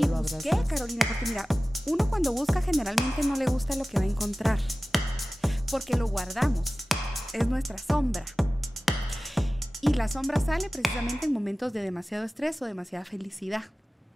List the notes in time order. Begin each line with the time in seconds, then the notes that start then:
0.02 kick, closed hi-hat, shaker
0.15 shaker
0.27 closed hi-hat, shaker
0.40 closed hi-hat, shaker
0.52 kick, closed hi-hat, shaker
0.65 shaker
0.77 closed hi-hat, shaker
0.89 closed hi-hat, shaker
1.01 finger snap, kick, shaker
1.13 shaker
1.26 closed hi-hat, shaker
1.38 closed hi-hat, shaker
1.50 kick, closed hi-hat, shaker
1.63 shaker
1.75 closed hi-hat, shaker
1.88 closed hi-hat, shaker
1.99 kick, closed hi-hat, shaker
2.12 shaker
2.24 closed hi-hat, shaker
2.37 closed hi-hat, shaker
2.49 kick, closed hi-hat, shaker
2.62 shaker
2.73 closed hi-hat, shaker
2.86 closed hi-hat, shaker
2.98 finger snap, kick, shaker
3.11 shaker
3.22 closed hi-hat, shaker
3.35 closed hi-hat, shaker
3.47 kick, closed hi-hat, shaker
3.60 shaker
3.72 closed hi-hat, shaker
3.84 closed hi-hat, shaker
3.96 kick, closed hi-hat, shaker
4.09 shaker
4.21 closed hi-hat, shaker
4.33 closed hi-hat, shaker
4.45 kick, closed hi-hat, shaker
4.58 shaker
4.70 closed hi-hat, shaker
4.83 closed hi-hat, shaker
4.94 finger snap, kick, closed hi-hat, shaker
5.07 shaker
5.19 closed hi-hat, shaker
5.32 closed hi-hat, shaker
5.44 kick, closed hi-hat, shaker
5.57 shaker
5.68 closed hi-hat, shaker
5.81 closed hi-hat, shaker
5.92 kick, closed hi-hat, shaker
6.06 shaker
6.17 closed hi-hat, shaker
6.30 closed hi-hat, shaker
6.42 kick, closed hi-hat, shaker
6.55 shaker
6.66 closed hi-hat, shaker
6.79 closed hi-hat, shaker
6.91 finger snap, kick, shaker
7.03 shaker
7.16 closed hi-hat, shaker
7.28 closed hi-hat, shaker
7.40 kick, closed hi-hat
7.65 closed hi-hat
7.78 closed hi-hat
7.90 kick, closed hi-hat
8.14 closed hi-hat
8.27 closed hi-hat
8.39 kick, closed hi-hat
8.64 closed hi-hat
8.76 closed hi-hat
8.88 finger snap, kick, closed hi-hat
9.13 closed hi-hat
9.25 closed hi-hat
9.37 kick, closed hi-hat
9.62 closed hi-hat
9.75 closed hi-hat
9.87 kick, closed hi-hat
10.11 closed hi-hat
10.24 closed hi-hat
10.36 kick, closed hi-hat
10.60 closed hi-hat
10.73 closed hi-hat
10.85 finger snap, kick, closed hi-hat
11.09 closed hi-hat
11.22 closed hi-hat